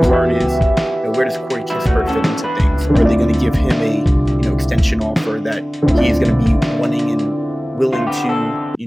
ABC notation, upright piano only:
X:1
M:4/4
L:1/8
Q:"Swing 16ths" 1/4=82
K:Ddor
V:1 name="Upright piano"
[E,B,^FGe]8 | [D,CEFd]8 | [D,CEFd]8 |]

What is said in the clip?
card is, you know, where does Corey Kispert fit into things? Are they going to give him a, you know, extension offer that he's going to be wanting and willing to, you